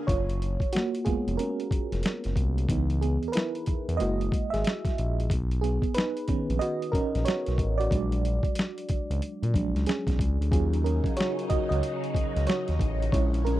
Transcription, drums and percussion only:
0.08 kick, closed hi-hat
0.29 closed hi-hat
0.42 closed hi-hat
0.60 kick, closed hi-hat
0.73 snare, closed hi-hat
0.95 closed hi-hat
1.06 kick, closed hi-hat
1.28 closed hi-hat
1.39 closed hi-hat
1.60 closed hi-hat
1.71 kick, closed hi-hat
1.92 snare, closed hi-hat
2.03 snare, closed hi-hat
2.24 snare, closed hi-hat
2.36 kick, closed hi-hat
2.58 closed hi-hat
2.69 kick, closed hi-hat
2.90 closed hi-hat
3.02 closed hi-hat
3.23 closed hi-hat
3.33 snare, closed hi-hat
3.55 closed hi-hat
3.66 kick, closed hi-hat
3.89 closed hi-hat
4.00 closed hi-hat
4.21 closed hi-hat
4.32 kick, closed hi-hat
4.54 snare, closed hi-hat
4.64 snare, closed hi-hat
4.85 kick, snare, closed hi-hat
4.98 closed hi-hat
5.20 closed hi-hat
5.30 kick, closed hi-hat
5.51 closed hi-hat
5.64 closed hi-hat
5.82 kick, closed hi-hat
5.94 snare, closed hi-hat
6.17 closed hi-hat
6.28 kick, closed hi-hat
6.50 closed hi-hat
6.61 closed hi-hat
6.82 closed hi-hat
6.93 kick, closed hi-hat
7.15 snare, closed hi-hat
7.26 snare, closed hi-hat
7.46 snare, closed hi-hat
7.58 kick, closed hi-hat
7.81 closed hi-hat
7.91 kick, closed hi-hat
8.12 closed hi-hat
8.25 closed hi-hat
8.43 kick, closed hi-hat
8.55 snare, closed hi-hat
8.78 closed hi-hat
8.89 kick, closed hi-hat
9.11 closed hi-hat
9.22 closed hi-hat
9.43 closed hi-hat
9.54 kick, closed hi-hat
9.76 snare, closed hi-hat
9.86 snare, closed hi-hat
10.07 kick, snare, closed hi-hat
10.19 kick, closed hi-hat
10.42 closed hi-hat
10.52 kick, closed hi-hat
10.73 closed hi-hat
10.86 closed hi-hat
11.04 kick, closed hi-hat
11.17 snare, closed hi-hat
11.39 closed hi-hat
11.50 kick, closed hi-hat
11.72 closed hi-hat
11.83 closed hi-hat
12.04 closed hi-hat
12.15 kick, closed hi-hat
12.36 snare, closed hi-hat
12.47 snare, closed hi-hat
12.68 snare, closed hi-hat
12.79 kick, closed hi-hat
13.02 closed hi-hat
13.12 kick, closed hi-hat
13.34 closed hi-hat
13.47 closed hi-hat

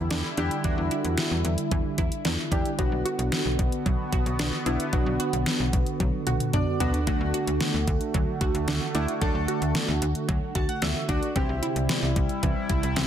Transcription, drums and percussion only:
0.11 snare, closed hi-hat
0.37 closed hi-hat
0.51 closed hi-hat
0.64 kick, closed hi-hat
0.91 closed hi-hat
1.05 closed hi-hat
1.18 snare, closed hi-hat
1.45 closed hi-hat
1.58 closed hi-hat
1.71 kick, closed hi-hat
1.98 kick, closed hi-hat
2.12 closed hi-hat
2.25 snare, closed hi-hat
2.52 kick, closed hi-hat
2.66 closed hi-hat
2.79 kick, closed hi-hat
3.06 closed hi-hat
3.19 closed hi-hat
3.32 snare, closed hi-hat
3.59 kick, closed hi-hat
3.72 closed hi-hat
3.86 kick, closed hi-hat
4.13 kick, closed hi-hat
4.26 closed hi-hat
4.39 snare, closed hi-hat
4.66 closed hi-hat
4.80 closed hi-hat
4.93 kick, closed hi-hat
5.20 closed hi-hat
5.33 closed hi-hat
5.46 snare, closed hi-hat
5.73 kick, closed hi-hat
5.86 closed hi-hat
6.00 kick, closed hi-hat, high tom
6.27 closed hi-hat, mid tom
6.40 closed hi-hat, mid tom
6.53 closed hi-hat, mid tom
6.80 closed hi-hat, floor tom
6.94 closed hi-hat, floor tom
7.07 kick, closed hi-hat
7.34 closed hi-hat
7.47 closed hi-hat
7.61 snare, closed hi-hat
7.88 kick, closed hi-hat
8.01 closed hi-hat
8.14 kick, closed hi-hat
8.41 kick, closed hi-hat
8.55 closed hi-hat
8.68 snare, closed hi-hat
8.95 closed hi-hat
9.08 closed hi-hat
9.22 kick, closed hi-hat
9.48 closed hi-hat
9.62 closed hi-hat
9.75 snare, closed hi-hat
10.02 closed hi-hat
10.15 closed hi-hat
10.29 kick, closed hi-hat
10.55 kick, closed hi-hat
10.69 closed hi-hat
10.82 snare, closed hi-hat
11.09 kick, closed hi-hat
11.23 closed hi-hat
11.36 kick, closed hi-hat
11.63 closed hi-hat
11.76 closed hi-hat
11.89 snare, closed hi-hat
12.16 kick, closed hi-hat
12.29 closed hi-hat
12.43 kick, closed hi-hat
12.70 kick, closed hi-hat
12.83 closed hi-hat
12.96 snare, closed hi-hat

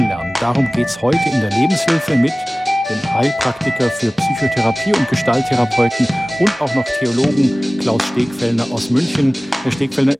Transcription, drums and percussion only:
0.36 clap
0.55 kick
0.74 kick
1.13 kick, closed hi-hat
1.19 closed hi-hat
1.25 closed hi-hat
1.32 closed hi-hat
1.51 closed hi-hat
1.70 closed hi-hat
1.89 clap, closed hi-hat
2.08 kick, closed hi-hat
2.27 closed hi-hat
2.46 closed hi-hat
2.65 closed hi-hat
2.85 open hi-hat
3.04 kick, closed hi-hat
3.23 closed hi-hat
3.42 clap, closed hi-hat
3.61 kick, closed hi-hat
3.80 closed hi-hat
3.99 closed hi-hat
4.18 kick, closed hi-hat
4.37 closed hi-hat
4.57 closed hi-hat
4.76 closed hi-hat
4.95 clap, closed hi-hat
5.14 kick, closed hi-hat
5.33 closed hi-hat
5.52 closed hi-hat
5.71 closed hi-hat
5.90 closed hi-hat, open hi-hat
5.97 closed hi-hat
6.03 closed hi-hat
6.09 kick, closed hi-hat
6.28 closed hi-hat
6.48 clap, closed hi-hat
6.67 closed hi-hat
6.86 closed hi-hat
7.05 closed hi-hat
7.11 closed hi-hat
7.18 closed hi-hat
7.24 kick, closed hi-hat
7.30 closed hi-hat
7.37 closed hi-hat
7.43 closed hi-hat
7.62 closed hi-hat
7.81 closed hi-hat
8.00 clap, closed hi-hat
8.20 kick, closed hi-hat
8.39 closed hi-hat
8.58 closed hi-hat
8.77 closed hi-hat
8.96 open hi-hat
9.15 kick, closed hi-hat
9.34 closed hi-hat
9.53 clap, closed hi-hat
9.72 kick, closed hi-hat
9.92 closed hi-hat
10.11 closed hi-hat

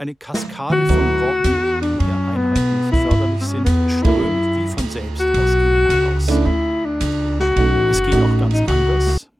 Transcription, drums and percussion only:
0.34 snare
0.70 mid tom
0.89 kick, ride
1.44 kick, hi-hat pedal, ride
1.83 ride
2.00 kick, ride
2.55 kick, hi-hat pedal, ride
2.93 kick, ride
3.11 kick, ride
3.66 kick, hi-hat pedal, ride
4.05 kick, ride
4.78 kick, hi-hat pedal, ride
5.34 kick, ride
5.90 kick, hi-hat pedal, ride
6.28 ride
6.46 kick
7.01 kick, hi-hat pedal, ride
7.40 snare
7.56 kick, ride
8.12 kick, hi-hat pedal, ride
8.51 ride
8.68 kick, ride
9.07 snare

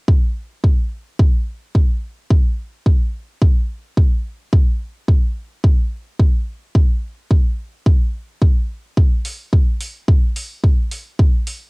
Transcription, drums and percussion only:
0.08 kick
0.64 kick
1.19 kick
1.75 kick
2.30 kick
2.86 kick
3.42 kick
3.97 kick
4.53 kick
5.08 kick
5.64 kick
6.19 kick
6.75 kick
7.31 kick
7.86 kick
8.42 kick
8.97 kick
9.25 open hi-hat
9.53 kick
9.80 open hi-hat
10.08 kick
10.36 open hi-hat
10.64 kick
10.91 open hi-hat
11.19 kick
11.47 open hi-hat

